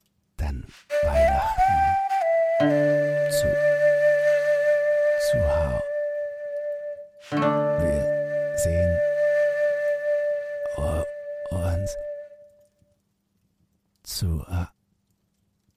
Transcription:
0.91 D5
1.13 E5
1.28 G5
1.42 A5
1.57 G5
2.09 G5
2.23 E5
2.60 D3
2.67 D5 E5
7.32 D3
7.37 A3
7.42 D4 D5

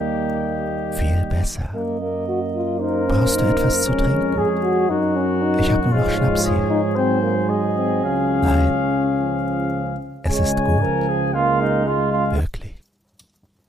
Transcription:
Already playing: D#2 G3 A#3 G4 D#5
1.74 F#2 A#3 D#5
2.02 A#3
2.28 F#4
2.54 F4
2.80 D#4 A#4 C5
3.07 C#4
3.33 D#4
3.59 D#4
3.85 F2 G#3 C#4 C#5
4.10 C#4
4.37 G#4
4.63 F#4
4.89 F#2 F#3 D#4 F#4 A#4
5.16 C#4
5.42 D#4
5.67 D#4
5.92 G#2 F3 G#3 F4 C#5
6.18 G#3
6.43 F4 G#4
6.69 D#4
6.95 F#3 C4 G#4 C5
7.23 A#3
7.49 G#3 D#5
7.76 C4
8.04 C#2 C#4 F5
9.16 F3
10.27 C#2 G#3 C#4 G#5
10.54 C#4
10.81 F3 A#4
11.09 G#4
11.34 G#3 A#3 F4 F5
11.61 D#4
11.86 G#3 F4 F5
12.12 F4

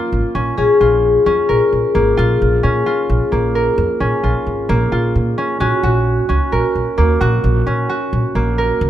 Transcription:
Already playing: A#3 C#4 F4 A#4
0.12 G#1
0.35 A#1 C#4
0.58 A#1 C#4 G#4
0.81 A#1 F4
1.26 F2 C#4
1.49 A#1 A#4
1.73 A#1
1.95 G#1 A#3
2.17 A#1 F4
2.42 A#1
2.63 A#2 C#4
2.86 F4
3.10 A#1
3.32 A#1 A#3
3.55 A#4
3.78 F2
4.00 A#1 C#4
4.23 A#1 F4
4.47 G#1
4.69 A#1 A#3
4.92 A#1 F4
5.15 A#2
5.38 C#4
5.60 A#1 C#4 F#4
5.83 A#1 F#4
6.29 C#2 C#4
6.52 A#1 A#4
6.75 A#1
6.98 D#2 A#3
7.21 A#1 F#4
7.44 A#1
7.66 A#2 C#4
7.89 F#4
8.13 A#1
8.35 A#1 A#3
8.58 A#4
8.81 C#2

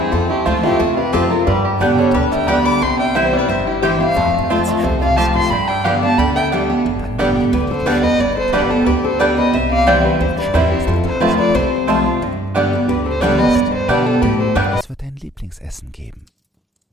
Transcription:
Already playing: C4 E4 G4 G#4
0.12 F2 C4 F4 A4
0.30 A3 E4 G4
0.45 D2 F3 A3 C4 F4 C5 A5
0.63 A3 C4 E4 F4 G4
0.79 E2 C3 C4 F4 A4
0.96 F4 G4 B4
1.13 F2 F3 A3 C4 F4 G4 A4 C5 A5
1.29 C4 F4 A#4
1.46 G2 G3 G4 B4
1.65 G4
1.80 D3 G3 B3 D4 G4 D5 G5
1.98 G3 A4 C#5
2.14 D2 D3 G4 B4 D5
2.32 G3 E5 G5
2.47 D3 G3 B3 G4 D5 G5 B5
2.65 D4 B5 D6
2.81 C2 C3 C4 G5 C6
2.99 G3 E5 G5
3.15 E3 G3 C4 E4 C5 E5 G5
3.26 A4 C5
3.33 G3 C4 E4
3.37 B4 D5
3.49 G1 G2 C4 C5 E5
3.67 E4 G4
3.82 E3 G3 C4 E4 G4 C5 G5
4.00 C4 E4 C5 F5
4.16 F2 A3
4.34 C4
4.50 F3 A3 C4 F4 C5 A5
4.68 A3
4.83 C2 C3 C4 A4 C5
5.00 F4 D5 F5
5.16 F3 A3 C4 F4 G4 C5 F5 A5
5.35 C4 A5 C6
5.50 G2 D4 G5 B5
5.68 G3 E5 G5
5.84 D3 G3 B3 G4 D5 F5 G5
6.02 B3 D4 G4 F5 A5
6.18 D2 D3 G3 G5 B5
6.35 B3 E5 G5
6.52 D3 G3 B3 D4 G4 D5 G5
6.70 B3 G4
6.85 G1 G2
7.18 D3 G3 B3 D4 G4 D5 G5
7.53 D2 D3 G4 B4
7.71 A4 C5
7.86 D3 G3 B3 D4 G4 B4 D5 G5
8.03 B3 G4 B4 D#5
8.19 G1 G2 B4 D5
8.37 A4 C5
8.52 D3 G3 B3 D4 G4 B4 D5 G5
8.70 B3 F4 G4 A4
8.86 D2 D3 G4 B4
9.04 A4 C5
9.19 D3 G3 B3 D4 G4 B4 D5 G5
9.37 B3 G4 B4 D#5
9.53 C2 C3 C5 E5
9.71 D5 F5
9.86 E3 G3 C4 E4 G4 C5 D5 G5
10.05 G4 B4
10.20 D2 G2 G4 C5
10.38 B4 D5
10.54 E2 E3 G3 C4 E4 G4 B4 C5 G5
10.71 E4 G4
10.87 F2 F4 A4
11.05 A4 C5
11.20 F3 A3 C4 F4 B4 C5 A5
11.38 B4 D5
11.55 C2 C3 A4 C5
11.87 F3 A3 C4 F4 C5 A5
12.06 C4 F4
12.21 G2
12.55 D3 G3 B3 D4 G4 D5 G5
12.73 B3 G4
12.88 D2 D3 G4 B4
13.06 A4 C5
13.21 D3 G3 B3 D4 G4 B4 D5 G5
13.38 B3 G4 B4 D#5
13.55 G2 B4 D5
13.72 A4 C5
13.88 B2 D3 G3 B3 D4 G4 B4 D5 G5
14.05 B3 F4 G4 A4
14.21 A2 G4 B4
14.39 A4 C5
14.55 G2 G3 B3 D4 G4 B4 D5 G5
14.73 B4 D#5

